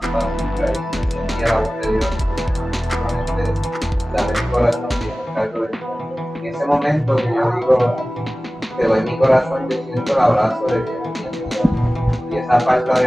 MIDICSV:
0, 0, Header, 1, 6, 480
1, 0, Start_track
1, 0, Key_signature, 1, "minor"
1, 0, Tempo, 361446
1, 996, Time_signature, 4, 2, 24, 8
1, 17332, End_track
2, 0, Start_track
2, 0, Title_t, "Analog synth pad"
2, 0, Program_c, 0, 89
2, 0, Note_on_c, 0, 64, 82
2, 0, Note_on_c, 0, 71, 72
2, 0, Note_on_c, 0, 81, 92
2, 6705, Note_off_c, 0, 71, 0
2, 6707, Note_off_c, 0, 64, 0
2, 6730, Note_off_c, 0, 81, 0
2, 6764, Note_on_c, 0, 78, 87
2, 6765, Note_on_c, 0, 64, 79
2, 6765, Note_on_c, 0, 71, 73
2, 14387, Note_off_c, 0, 78, 0
2, 14437, Note_on_c, 0, 79, 85
2, 17332, Note_off_c, 0, 64, 0
2, 17332, Note_off_c, 0, 71, 0
2, 17332, Note_off_c, 0, 79, 0
2, 17332, End_track
3, 0, Start_track
3, 0, Title_t, "Synth drone"
3, 0, Program_c, 1, 95
3, 6760, Note_on_c, 1, 62, 78
3, 17332, Note_off_c, 1, 62, 0
3, 17332, End_track
4, 0, Start_track
4, 0, Title_t, "Koto"
4, 0, Program_c, 2, 107
4, 0, Note_on_c, 2, 52, 79
4, 0, Note_on_c, 2, 55, 111
4, 0, Note_on_c, 2, 64, 88
4, 34, Note_on_c, 2, 59, 75
4, 253, Note_off_c, 2, 52, 0
4, 269, Note_on_c, 2, 52, 77
4, 495, Note_off_c, 2, 52, 0
4, 511, Note_on_c, 2, 52, 104
4, 980, Note_off_c, 2, 52, 0
4, 996, Note_on_c, 2, 52, 90
4, 1695, Note_off_c, 2, 55, 0
4, 1711, Note_on_c, 2, 55, 82
4, 2078, Note_off_c, 2, 64, 0
4, 2434, Note_on_c, 2, 64, 82
4, 2658, Note_off_c, 2, 55, 0
4, 2674, Note_on_c, 2, 55, 106
4, 2909, Note_off_c, 2, 64, 0
4, 2914, Note_on_c, 2, 64, 87
4, 3137, Note_off_c, 2, 52, 0
4, 3153, Note_on_c, 2, 52, 81
4, 3609, Note_off_c, 2, 59, 0
4, 3872, Note_on_c, 2, 59, 79
4, 4097, Note_off_c, 2, 52, 0
4, 4113, Note_on_c, 2, 52, 79
4, 4338, Note_off_c, 2, 52, 0
4, 4354, Note_on_c, 2, 52, 106
4, 4810, Note_off_c, 2, 52, 0
4, 4826, Note_on_c, 2, 52, 86
4, 5537, Note_off_c, 2, 55, 0
4, 5553, Note_on_c, 2, 55, 81
4, 5920, Note_off_c, 2, 64, 0
4, 6274, Note_on_c, 2, 47, 81
4, 6342, Note_off_c, 2, 52, 0
4, 6498, Note_off_c, 2, 55, 0
4, 6514, Note_on_c, 2, 55, 103
4, 6760, Note_on_c, 2, 64, 79
4, 6822, Note_off_c, 2, 47, 0
4, 6822, Note_off_c, 2, 55, 0
4, 6993, Note_on_c, 2, 52, 78
4, 7446, Note_off_c, 2, 59, 0
4, 7715, Note_on_c, 2, 59, 70
4, 7944, Note_off_c, 2, 52, 0
4, 7960, Note_on_c, 2, 52, 73
4, 8180, Note_off_c, 2, 52, 0
4, 8196, Note_on_c, 2, 52, 101
4, 8662, Note_off_c, 2, 52, 0
4, 8678, Note_on_c, 2, 52, 80
4, 9397, Note_on_c, 2, 55, 74
4, 9765, Note_off_c, 2, 64, 0
4, 10113, Note_on_c, 2, 64, 76
4, 10336, Note_off_c, 2, 55, 0
4, 10352, Note_on_c, 2, 55, 99
4, 10589, Note_off_c, 2, 64, 0
4, 10594, Note_on_c, 2, 64, 79
4, 10822, Note_off_c, 2, 52, 0
4, 10838, Note_on_c, 2, 52, 74
4, 11290, Note_off_c, 2, 59, 0
4, 11556, Note_on_c, 2, 59, 72
4, 11778, Note_off_c, 2, 52, 0
4, 11794, Note_on_c, 2, 52, 70
4, 12020, Note_off_c, 2, 52, 0
4, 12036, Note_on_c, 2, 52, 102
4, 12505, Note_off_c, 2, 52, 0
4, 12521, Note_on_c, 2, 52, 75
4, 13218, Note_off_c, 2, 55, 0
4, 13234, Note_on_c, 2, 55, 76
4, 13600, Note_off_c, 2, 64, 0
4, 13949, Note_on_c, 2, 64, 79
4, 14175, Note_off_c, 2, 55, 0
4, 14190, Note_on_c, 2, 55, 100
4, 14424, Note_off_c, 2, 64, 0
4, 14429, Note_on_c, 2, 64, 81
4, 14650, Note_off_c, 2, 52, 0
4, 14666, Note_on_c, 2, 52, 74
4, 15131, Note_off_c, 2, 59, 0
4, 15392, Note_on_c, 2, 59, 74
4, 15631, Note_on_c, 2, 47, 74
4, 15702, Note_off_c, 2, 52, 0
4, 15874, Note_on_c, 2, 52, 100
4, 16336, Note_off_c, 2, 52, 0
4, 16352, Note_on_c, 2, 52, 78
4, 17060, Note_off_c, 2, 55, 0
4, 17076, Note_on_c, 2, 55, 78
4, 17332, Note_off_c, 2, 47, 0
4, 17332, Note_off_c, 2, 52, 0
4, 17332, Note_off_c, 2, 55, 0
4, 17332, Note_off_c, 2, 59, 0
4, 17332, Note_off_c, 2, 64, 0
4, 17332, End_track
5, 0, Start_track
5, 0, Title_t, "Detuned saw bass"
5, 0, Program_c, 3, 39
5, 0, Note_on_c, 3, 28, 100
5, 278, Note_on_c, 3, 26, 92
5, 297, Note_off_c, 3, 28, 0
5, 509, Note_on_c, 3, 31, 101
5, 529, Note_off_c, 3, 26, 0
5, 979, Note_off_c, 3, 31, 0
5, 1235, Note_on_c, 3, 28, 92
5, 2182, Note_off_c, 3, 28, 0
5, 2434, Note_on_c, 3, 26, 95
5, 2902, Note_off_c, 3, 26, 0
5, 2914, Note_on_c, 3, 28, 102
5, 4113, Note_on_c, 3, 26, 88
5, 4133, Note_off_c, 3, 28, 0
5, 4354, Note_on_c, 3, 31, 103
5, 4373, Note_off_c, 3, 26, 0
5, 4821, Note_off_c, 3, 31, 0
5, 5070, Note_on_c, 3, 28, 88
5, 5788, Note_on_c, 3, 35, 102
5, 5808, Note_off_c, 3, 28, 0
5, 6152, Note_off_c, 3, 35, 0
5, 6647, Note_on_c, 3, 33, 85
5, 6745, Note_off_c, 3, 33, 0
5, 17332, End_track
6, 0, Start_track
6, 0, Title_t, "Drums"
6, 31, Note_on_c, 9, 39, 127
6, 31, Note_on_c, 9, 42, 80
6, 164, Note_off_c, 9, 39, 0
6, 164, Note_off_c, 9, 42, 0
6, 273, Note_on_c, 9, 46, 67
6, 405, Note_off_c, 9, 46, 0
6, 513, Note_on_c, 9, 42, 64
6, 646, Note_off_c, 9, 42, 0
6, 751, Note_on_c, 9, 42, 32
6, 884, Note_off_c, 9, 42, 0
6, 891, Note_on_c, 9, 46, 37
6, 990, Note_on_c, 9, 42, 83
6, 1024, Note_off_c, 9, 46, 0
6, 1123, Note_off_c, 9, 42, 0
6, 1233, Note_on_c, 9, 38, 56
6, 1233, Note_on_c, 9, 46, 76
6, 1366, Note_off_c, 9, 38, 0
6, 1366, Note_off_c, 9, 46, 0
6, 1369, Note_on_c, 9, 36, 107
6, 1472, Note_on_c, 9, 42, 66
6, 1502, Note_off_c, 9, 36, 0
6, 1604, Note_off_c, 9, 42, 0
6, 1713, Note_on_c, 9, 38, 67
6, 1846, Note_off_c, 9, 38, 0
6, 1850, Note_on_c, 9, 46, 40
6, 1953, Note_on_c, 9, 39, 121
6, 1953, Note_on_c, 9, 42, 82
6, 1982, Note_off_c, 9, 46, 0
6, 2086, Note_off_c, 9, 39, 0
6, 2086, Note_off_c, 9, 42, 0
6, 2190, Note_on_c, 9, 42, 35
6, 2323, Note_off_c, 9, 42, 0
6, 2432, Note_on_c, 9, 42, 64
6, 2565, Note_off_c, 9, 42, 0
6, 2672, Note_on_c, 9, 36, 58
6, 2673, Note_on_c, 9, 38, 69
6, 2673, Note_on_c, 9, 42, 31
6, 2805, Note_off_c, 9, 36, 0
6, 2806, Note_off_c, 9, 38, 0
6, 2806, Note_off_c, 9, 42, 0
6, 2809, Note_on_c, 9, 38, 38
6, 2912, Note_on_c, 9, 36, 116
6, 2914, Note_on_c, 9, 42, 80
6, 2942, Note_off_c, 9, 38, 0
6, 3045, Note_off_c, 9, 36, 0
6, 3047, Note_off_c, 9, 42, 0
6, 3154, Note_on_c, 9, 38, 56
6, 3154, Note_on_c, 9, 46, 73
6, 3287, Note_off_c, 9, 38, 0
6, 3287, Note_off_c, 9, 46, 0
6, 3289, Note_on_c, 9, 36, 107
6, 3390, Note_on_c, 9, 42, 67
6, 3421, Note_off_c, 9, 36, 0
6, 3523, Note_off_c, 9, 42, 0
6, 3630, Note_on_c, 9, 38, 66
6, 3762, Note_off_c, 9, 38, 0
6, 3765, Note_on_c, 9, 46, 39
6, 3866, Note_on_c, 9, 39, 122
6, 3866, Note_on_c, 9, 42, 85
6, 3898, Note_off_c, 9, 46, 0
6, 3999, Note_off_c, 9, 39, 0
6, 3999, Note_off_c, 9, 42, 0
6, 4106, Note_on_c, 9, 46, 71
6, 4239, Note_off_c, 9, 46, 0
6, 4347, Note_on_c, 9, 42, 67
6, 4479, Note_off_c, 9, 42, 0
6, 4586, Note_on_c, 9, 42, 33
6, 4719, Note_off_c, 9, 42, 0
6, 4728, Note_on_c, 9, 46, 39
6, 4827, Note_on_c, 9, 42, 83
6, 4860, Note_off_c, 9, 46, 0
6, 4960, Note_off_c, 9, 42, 0
6, 4964, Note_on_c, 9, 39, 38
6, 5068, Note_on_c, 9, 38, 57
6, 5068, Note_on_c, 9, 46, 75
6, 5097, Note_off_c, 9, 39, 0
6, 5200, Note_off_c, 9, 38, 0
6, 5200, Note_off_c, 9, 46, 0
6, 5206, Note_on_c, 9, 36, 107
6, 5311, Note_on_c, 9, 42, 67
6, 5339, Note_off_c, 9, 36, 0
6, 5444, Note_off_c, 9, 42, 0
6, 5552, Note_on_c, 9, 38, 64
6, 5552, Note_on_c, 9, 42, 40
6, 5685, Note_off_c, 9, 38, 0
6, 5685, Note_off_c, 9, 42, 0
6, 5688, Note_on_c, 9, 46, 40
6, 5792, Note_on_c, 9, 39, 117
6, 5792, Note_on_c, 9, 42, 88
6, 5821, Note_off_c, 9, 46, 0
6, 5925, Note_off_c, 9, 39, 0
6, 5925, Note_off_c, 9, 42, 0
6, 6033, Note_on_c, 9, 42, 36
6, 6166, Note_off_c, 9, 42, 0
6, 6274, Note_on_c, 9, 42, 69
6, 6407, Note_off_c, 9, 42, 0
6, 6512, Note_on_c, 9, 36, 63
6, 6515, Note_on_c, 9, 38, 73
6, 6515, Note_on_c, 9, 42, 36
6, 6645, Note_off_c, 9, 36, 0
6, 6648, Note_off_c, 9, 38, 0
6, 6648, Note_off_c, 9, 42, 0
6, 6652, Note_on_c, 9, 38, 39
6, 6756, Note_on_c, 9, 49, 83
6, 6784, Note_off_c, 9, 38, 0
6, 6889, Note_off_c, 9, 49, 0
6, 7132, Note_on_c, 9, 38, 51
6, 7265, Note_off_c, 9, 38, 0
6, 7375, Note_on_c, 9, 38, 34
6, 7507, Note_off_c, 9, 38, 0
6, 7612, Note_on_c, 9, 38, 79
6, 7745, Note_off_c, 9, 38, 0
6, 8435, Note_on_c, 9, 38, 32
6, 8567, Note_off_c, 9, 38, 0
6, 9052, Note_on_c, 9, 38, 50
6, 9185, Note_off_c, 9, 38, 0
6, 9533, Note_on_c, 9, 38, 74
6, 9665, Note_off_c, 9, 38, 0
6, 10356, Note_on_c, 9, 38, 34
6, 10489, Note_off_c, 9, 38, 0
6, 10975, Note_on_c, 9, 38, 47
6, 11108, Note_off_c, 9, 38, 0
6, 11214, Note_on_c, 9, 38, 34
6, 11347, Note_off_c, 9, 38, 0
6, 11452, Note_on_c, 9, 38, 70
6, 11584, Note_off_c, 9, 38, 0
6, 12274, Note_on_c, 9, 38, 31
6, 12407, Note_off_c, 9, 38, 0
6, 12893, Note_on_c, 9, 38, 49
6, 13025, Note_off_c, 9, 38, 0
6, 13367, Note_on_c, 9, 38, 69
6, 13500, Note_off_c, 9, 38, 0
6, 14191, Note_on_c, 9, 38, 31
6, 14323, Note_off_c, 9, 38, 0
6, 14808, Note_on_c, 9, 38, 48
6, 14941, Note_off_c, 9, 38, 0
6, 15048, Note_on_c, 9, 38, 33
6, 15181, Note_off_c, 9, 38, 0
6, 15288, Note_on_c, 9, 38, 73
6, 15421, Note_off_c, 9, 38, 0
6, 16111, Note_on_c, 9, 38, 31
6, 16244, Note_off_c, 9, 38, 0
6, 16727, Note_on_c, 9, 38, 49
6, 16860, Note_off_c, 9, 38, 0
6, 17205, Note_on_c, 9, 38, 71
6, 17332, Note_off_c, 9, 38, 0
6, 17332, End_track
0, 0, End_of_file